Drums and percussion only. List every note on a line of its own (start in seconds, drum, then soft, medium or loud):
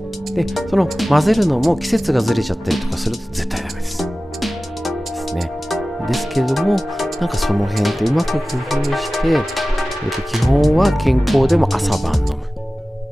0.13 closed hi-hat medium
0.27 shaker medium
0.48 closed hi-hat medium
0.56 closed hi-hat medium
0.91 shaker medium
0.99 snare loud
0.99 closed hi-hat medium
1.21 closed hi-hat soft
1.34 closed hi-hat soft
1.42 closed hi-hat medium
1.63 closed hi-hat soft
1.63 shaker medium
1.85 closed hi-hat medium
1.98 shaker medium
2.20 closed hi-hat soft
2.28 closed hi-hat medium
2.71 snare loud
2.71 closed hi-hat medium
2.92 closed hi-hat soft
3.06 closed hi-hat soft
3.14 closed hi-hat medium
3.35 closed hi-hat medium
3.57 closed hi-hat medium
3.70 shaker medium
3.91 closed hi-hat soft
3.99 closed hi-hat medium
4.34 shaker medium
4.42 snare loud
4.42 closed hi-hat medium
4.63 closed hi-hat soft
4.77 closed hi-hat soft
4.85 closed hi-hat medium
5.06 closed hi-hat medium
5.06 shaker medium
5.28 closed hi-hat medium
5.41 shaker medium
5.62 closed hi-hat medium
5.71 closed hi-hat medium
6.13 snare loud
6.13 closed hi-hat medium
6.35 closed hi-hat medium
6.48 closed hi-hat medium
6.56 closed hi-hat medium
6.78 closed hi-hat medium
6.99 closed hi-hat medium
7.13 shaker medium
7.34 closed hi-hat medium
7.42 closed hi-hat medium
7.77 shaker medium
7.85 snare loud
7.85 closed hi-hat medium
8.06 closed hi-hat medium
8.20 closed hi-hat medium
8.28 closed hi-hat medium
8.49 closed hi-hat medium
8.49 shaker medium
8.71 closed hi-hat medium
8.84 shaker medium
9.05 closed hi-hat medium
9.14 closed hi-hat medium
9.14 shaker medium
9.48 shaker medium
9.57 snare loud
9.57 closed hi-hat medium
9.78 closed hi-hat medium
9.91 closed hi-hat medium
10.13 clap medium
10.34 clap loud
10.42 kick loud
10.42 closed hi-hat medium
10.64 closed hi-hat medium
10.85 closed hi-hat medium
11.06 kick loud
11.28 snare loud
11.28 clap medium
11.28 closed hi-hat medium
11.49 closed hi-hat medium
11.49 shaker soft
11.71 closed hi-hat medium
11.92 open hi-hat medium
11.92 shaker medium
12.05 closed hi-hat soft
12.14 kick loud
12.14 closed hi-hat medium
12.27 shaker medium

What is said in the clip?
でその混ぜるのも季節がずれちゃったりとかすると絶対ダメです。ですね。ですけれどもなんかその辺ってうまく工夫して、えー、と基本は健康でも朝晩飲む。